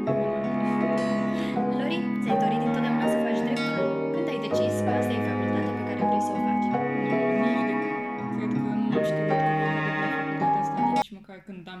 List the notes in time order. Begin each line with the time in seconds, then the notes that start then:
Already playing: B3 G#4
0.06 C#2 C#3 G#3 C#4 E4 G#4 B4 E5
0.44 B3
0.80 G#4 B4 E5
0.97 B4
1.18 B3
1.53 G#3 B4 F#5
1.92 B3
2.28 D#2 D#3 G3 C#4 D#4 A#4 C#5 G5
2.66 C#4
3.02 G4 A#4 D#5
3.40 B3
3.56 C#4
3.75 G3 G4 A#4 C#5
4.14 C#4
4.50 G#2 G#3 F#4 B4 D#5
4.87 B3 B4 D#5 F#5
5.25 B4
5.62 B3
5.99 G#3 B4 D#5 G#5
6.35 B3
6.71 C#3 B3 E4 B4 F#5
7.10 B3 G#4 B4 E5
7.46 B4
7.82 B3
8.18 B2
8.55 C#3
8.92 D#3 G3 C#4 G4 A#4 D#5
9.29 C#4 A#4 C#5 G5
9.65 A#4
10.03 C#4
10.40 G3 G#5
10.77 B3 G#5
10.83 A#5
10.92 B4 D#5 G#5
10.96 C#4